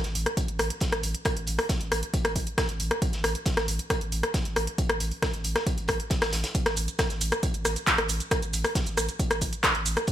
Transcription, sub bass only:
0.04 0.14 A1 medium
0.15 0.26 A1 loud
0.48 0.59 A1 medium
0.59 0.70 A1 loud
0.92 1.03 A1 medium
1.03 1.14 A1 loud
1.37 1.47 A1 medium
1.47 1.58 A1 loud
1.81 1.91 A1 medium
1.92 2.02 A1 loud
2.25 2.35 A1 medium
2.36 2.47 A1 loud
2.69 2.79 A1 medium
2.80 2.91 A1 loud
3.13 3.23 A1 medium
3.24 3.35 A1 loud
3.57 3.67 A1 medium
3.68 3.79 A1 loud
4.01 4.12 A1 medium
4.12 4.23 A1 loud
4.45 4.56 A1 medium
4.56 4.67 A1 medium
4.89 5.00 A1 medium
5.00 5.11 A1 medium
5.34 5.44 A1 medium
5.45 5.55 A1 medium
5.78 5.88 A1 medium
5.89 6.00 A1 medium
6.22 6.32 A1 medium
6.33 6.44 A1 medium
6.66 6.76 A1 medium
6.77 6.88 A1 loud
7.10 7.20 A1 medium
7.21 7.32 A1 loud
7.54 7.64 A1 medium
7.65 7.76 A1 loud
7.98 8.09 A1 medium
8.09 8.20 A1 loud
8.42 8.53 A1 medium
8.53 8.64 A1 loud
8.87 8.97 A1 medium
8.97 9.08 A1 loud
9.31 9.41 A1 medium
9.42 9.52 A1 loud
9.75 9.85 A1 medium
9.86 9.97 A1 loud

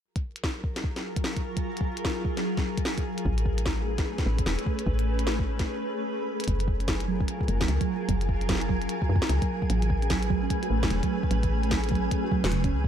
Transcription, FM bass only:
3.25 4.04 A1 medium
4.26 4.43 A1 medium
4.46 4.56 E1 medium
4.87 5.65 A1 loud
6.48 7.26 F#1 medium
7.48 7.66 F#1 medium
7.68 7.79 C#2 medium
8.09 8.87 F#1 medium
9.09 9.20 F#2 medium
9.29 9.40 C#2 loud
9.70 10.48 A1 loud
10.70 10.88 A1 medium
10.91 11.01 E1 medium
11.31 12.09 A1 medium
12.44 12.73 E1 medium
12.72 12.88 C#2 medium

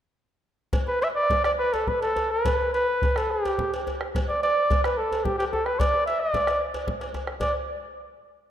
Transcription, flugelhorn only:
0.87 1.01 B4 medium
1.02 1.08 E5 medium
1.15 1.43 D5 medium
1.45 1.51 D5 medium
1.58 1.75 B4 medium
1.73 1.89 A4 medium
1.88 2.02 B4 medium
2.02 2.32 A4 medium
2.31 2.73 B4 medium
2.74 3.18 B4 medium
3.17 3.33 A4 medium
3.31 3.73 G4 medium
4.29 4.42 D5 medium
4.43 4.82 D5 medium
4.84 4.99 B4 medium
4.97 5.26 A4 medium
5.24 5.38 G4 medium
5.38 5.45 G4 medium
5.52 5.67 A4 medium
5.65 5.81 B4 medium
5.79 6.06 D5 medium
6.06 6.22 E5 medium
6.20 6.61 D5 medium
7.41 7.53 D5 medium

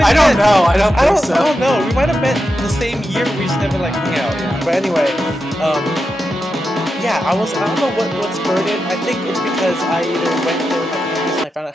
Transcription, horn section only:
0.32 0.51 D#4 medium
0.32 0.51 E4 medium
0.32 0.51 B4 loud
1.35 1.46 D#4 medium
1.35 1.46 E4 medium
1.35 1.46 B4 loud
1.68 1.80 D#4 medium
1.68 1.80 E4 medium
1.68 1.80 G#4 loud
2.12 2.32 D#4 medium
2.12 2.32 E4 medium
2.12 2.32 B4 medium
3.15 3.26 D#4 medium
3.15 3.26 E4 medium
3.15 3.26 B4 loud
3.48 3.61 D#4 medium
3.48 3.61 E4 medium
3.48 3.61 G#4 loud
3.93 4.12 D#4 medium
3.93 4.12 E4 medium
3.93 4.12 B4 loud
4.95 5.15 D#4 medium
4.95 5.15 E4 medium
4.95 5.15 B4 loud
5.18 5.29 D#4 medium
5.18 5.29 E4 medium
5.18 5.29 B4 medium
5.74 5.93 E4 medium
5.74 5.93 F#4 medium
5.74 5.93 A4 medium
6.64 6.83 E4 medium
6.64 6.83 F#4 medium
6.64 6.83 A4 medium
7.54 7.73 E4 medium
7.54 7.73 F#4 medium
7.54 7.73 A4 medium
8.44 8.64 E4 medium
8.44 8.63 F#4 medium
8.44 8.63 A4 medium
9.35 9.54 E4 medium
9.35 9.54 F#4 medium
9.35 9.54 A4 medium
9.80 9.99 E4 medium
9.80 9.99 F#4 medium
9.80 9.99 A4 loud
10.25 10.44 E4 medium
10.25 10.44 F#4 medium
10.25 10.44 A4 medium
10.70 10.89 E4 medium
10.70 10.89 F#4 medium
10.70 10.89 A4 loud
10.93 11.12 E4 medium
10.93 11.12 F#4 medium
10.93 11.12 A4 loud
11.15 11.34 E4 medium
11.15 11.34 F#4 medium
11.15 11.34 A4 loud
11.38 11.44 E4 medium
11.38 11.44 F#4 medium
11.38 11.44 A4 loud

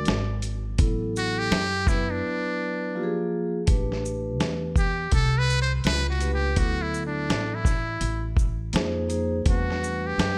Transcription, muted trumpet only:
0.00 0.44 D5 loud
1.17 1.40 F#4 loud
1.39 1.90 G4 loud
1.88 2.12 E4 medium
2.11 3.33 D4 medium
4.79 5.11 G4 medium
5.14 5.40 A4 loud
5.38 5.61 B4 loud
5.62 5.72 C5 loud
5.86 6.08 B4 loud
6.10 6.32 F#4 medium
6.34 6.60 G4 medium
6.58 6.84 F#4 loud
6.82 7.06 E4 medium
7.07 7.56 D4 medium
7.55 8.26 E4 medium
9.49 10.08 F#4 medium
10.07 10.38 G4 medium

